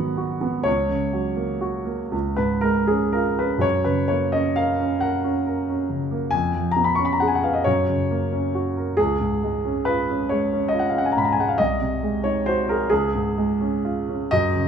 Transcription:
grand piano
Already playing: G#2 D#3 F#3 B3 F#5
0.17 F#4
0.41 B3
0.63 C#2 C#5
0.90 C#3
1.13 F#3
1.36 A#3
1.61 F#4
1.85 A#3
2.11 C#2
2.36 G#2 B4
2.61 G#3 A#4
2.87 C#4 G#4
3.13 F4 A#4
3.39 C#4 B4
3.58 F#2 C#5
3.84 C#3 B4
4.08 A#3 C#5
4.32 C#4 D#5
4.56 A#4 F5
4.80 C#4
5.00 A#4 F#5
5.24 C#4
5.46 A#4
5.69 C#4
5.89 C#3
6.11 A#3
6.31 F2 G#5
6.55 F3
6.71 A#5
6.76 B3
6.84 B5
6.95 C#4 C#6
7.05 B5
7.13 A#5
7.20 G#4 F#5
7.28 G#5
7.35 F#5
7.43 B4 F5
7.53 D#5
7.64 F#2 C#5
7.88 C#3
8.11 A#3
8.33 C#4
8.55 F#4
8.77 A#4
8.97 C#2 G#4
9.21 G#2
9.44 G#3
9.65 C#4
9.85 F4 B4
10.09 C#4
10.29 G#3 C#5
10.53 C#4
10.68 D#5
10.73 F4
10.79 F#5
10.90 F5
10.95 C#4 F#5
11.06 G#5
11.12 A#5
11.17 G#2 B5
11.25 A#5
11.32 G#5
11.39 G#3 F#5
11.49 F5
11.58 C2 D#5
11.81 C3
12.03 G#3
12.24 D#4 C#5
12.46 F#4 C5
12.69 G#4 A#4
12.90 C#2 G#4
13.15 G#2
13.37 G#3
13.61 C#4
13.85 F4
14.09 C#4
14.31 F#2 D#5
14.55 C#3

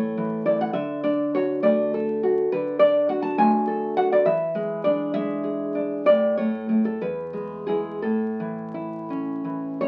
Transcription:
nylon-string guitar
Already playing: A2 E3 A3 E4 C#5
0.17 E3
0.46 E4 D5
0.61 F#5
0.73 D3 E5
1.04 D4 D5
1.35 F#4 C#5
1.63 A3 D5
1.94 A4
2.23 F#4
2.52 D3 B4
2.79 D4 D5
3.09 F#4 F#5
3.22 A5
3.38 A3 G#5
3.67 A4
3.97 F#4 F#5
4.12 D5
4.25 E3 E5
4.55 G#3
4.84 D4 D5
5.14 G#3 E5
5.44 G#4
5.75 D4
6.06 A2 D5
6.37 A3 C#5
6.69 A3 E4
6.85 A4
7.01 E2 B4
7.33 G#3
7.67 G#3 E4 G#4
8.02 A2 A4
8.40 E3
8.74 E4
9.10 C#4
9.45 E3
9.81 E4 C#5

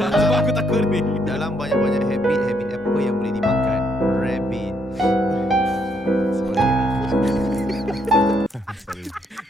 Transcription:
grand piano
Already playing: G#3 A#3 G#4 C#5 F5 F#5
0.14 G#1 D#5
0.69 G#3 B3 F#4 A#4
1.71 G#3 B3 F#4 A#4 C#5
2.24 B4
2.85 G#3 B3 F#4 A#4
3.43 C2 E5
4.00 G3 C4 E4 B4
5.00 G3 C4 E4 B4 F#5
5.51 G5
6.06 G3 C4 E4 B4
6.57 C2 G#5
7.11 G#3 C#4 E4 B4
8.11 G#3 C#4 E4 B4 A5

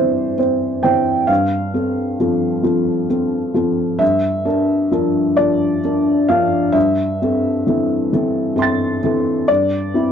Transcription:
felt piano
Already playing: G2 E3 C4 C5 D5
0.38 C4 C5
0.83 E3 C4 C5 G5
1.27 G2 F5
1.74 C4 A4
2.20 F3 C4 A4
2.63 F3 C4 A4
3.09 C4 A4
3.54 F3 C4 A4
3.99 G2 E5
4.45 D4 A#4
4.91 F3 D4 A#4
5.37 F3 D4 A#4 D5
5.84 D4 A#4
6.29 F3 D4 A#4 F5
6.72 G2 E5
7.22 C4 A4
7.67 E3 C4 A4
8.13 E3 C4 A4
8.56 C4 A4 E5 C6
8.62 A6
9.03 E3 C4 A4
9.48 G2 D5
9.94 C4 E4

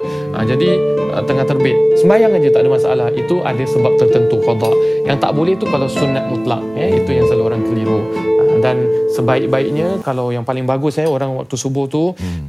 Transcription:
nylon-string guitar
0.03 D3 C5
0.36 A3
0.66 D5
0.97 A3 C5
1.29 C5
1.60 A4
1.91 F4
2.22 A4
2.58 D3 F4
3.17 A#4
3.48 A3 A4
3.78 A4
4.11 F4
4.42 A4
4.73 C5
5.05 A2
5.36 C4
5.66 C5
5.96 C4 E5
6.29 E4
6.61 A4
6.92 A4
7.21 C5
7.54 A2 E4
7.86 A3 C5
8.16 A4
8.48 A3 A4
8.81 C4
9.14 E4
9.79 A2

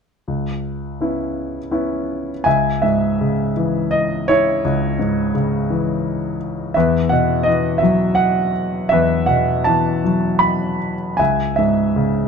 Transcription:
grand piano
0.28 C#2
1.00 B3 C#4 E4
1.71 B3 C#4 E4
2.44 C#2 E5 G#5
2.82 G#2 E5
3.21 C#3
3.57 E3
3.91 D#5
4.28 E4 C#5
4.64 C#2
4.99 G#2
5.35 C#3
5.70 E3
6.74 E2 B4 E5
7.09 B2 F#5
7.43 D#5
7.48 E3
7.78 E5
7.82 F#3
8.15 F#5
8.89 E2 B4 E5
9.26 B2 F#5
9.64 E3 A5
10.04 F#3
10.39 B5
11.17 C#2 E5 G#5
11.56 G#2 E5
11.96 C#3

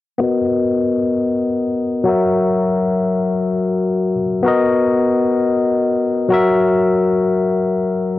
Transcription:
tine electric piano
0.18 B3 F#4 A#4
2.04 F#3 F#4 A#4
2.09 E5
4.43 B3 F#4 A#4
4.48 D#5
6.29 F#3 F#4 A#4
6.34 E5

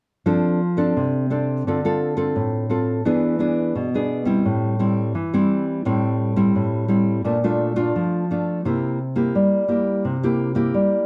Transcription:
nylon-string guitar
0.26 F3 C4 D4 A4
0.77 C4 D4 A4
0.97 C3
1.30 C4 D4 A4
1.67 D3 C4 F4 A4
1.85 C4 F4 A4
2.17 C4 F4 A4
2.36 A2
2.69 C4 F4 A4
3.05 E3 B3 D4 G#4
3.39 B3 D4 G#4
3.75 B2
3.94 B3 D4 G#4
4.25 G3 C4 E4
4.45 A2
4.79 G3 C4 E4
5.15 E3
5.33 G3 C4 E4
5.85 A2 G3 C4 E4
6.36 G3 C4 E4
6.56 A2
6.88 G3 C4 E4
7.25 A#2 A3 D4 F4
7.44 A3 D4 F4
7.76 A3 D4 F4
7.96 F3
8.31 A3 D4 F4
8.65 C3 A#3 E4 G4
9.16 A#3 E4 G4
9.35 G3
9.68 A#3 E4 G4
10.05 C3
10.23 A#3 E4 G4
10.55 A#3 E4 G4
10.74 G3

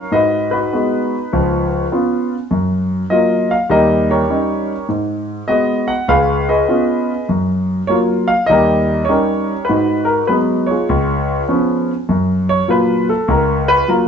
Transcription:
grand piano
Already playing: F5
0.12 G#2 F#4 B4 D#5
0.51 D#4 F#4 B4
0.73 G#3 B3 F#4
1.33 C#2 F3
1.92 B3 C#4 F4
2.51 F#2
3.10 F#3 A#3 F4 D#5
3.51 F5
3.70 D#2 G3 G4 A#4 D#5
4.10 G4 A#4 C#5
4.30 G3 C#4 D#4
4.89 G#2
5.48 G#3 B3 F#4 D#5
5.88 F#5
6.08 C#2 G#4 B4 F5
6.49 G#4 B4 D#5
6.68 B3 C#4 F4
7.29 F#2
7.87 F#3 A#3 F4 C#5
8.28 F5
8.46 D#2 G3 G4 A#4 D#5
9.05 G4 C#5
9.09 G3 C#4 D#4 A#4
9.65 B4
9.69 G#2 D#4 F#4
10.05 A#4
10.27 F#3 G#3 B3 B4
10.67 C#5
10.71 F4 G#4
10.89 C#2
11.48 F3 B3 C#4
12.09 F#2
12.49 C#5
12.68 A#2 F#3 F4 B4
13.09 A4
13.28 C#2 A#4
13.68 B4
13.88 F#3 A#3 F4 A#4

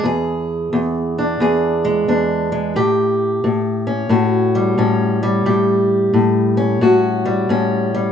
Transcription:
steel-string acoustic guitar
0.04 E2 G#4
0.73 E2
1.18 D4
1.40 E2 G#4
1.85 G#3
2.08 E2 D4
2.52 G#3
2.76 A2 G4
3.44 A2
3.87 C#4
4.09 A2 F#4
4.55 G3
4.78 A2 C#4
5.23 G3
5.46 A2 G4
6.14 A2
6.57 C#4
6.81 A2 F#4
7.26 G3
7.49 A2 C#4
7.94 G3

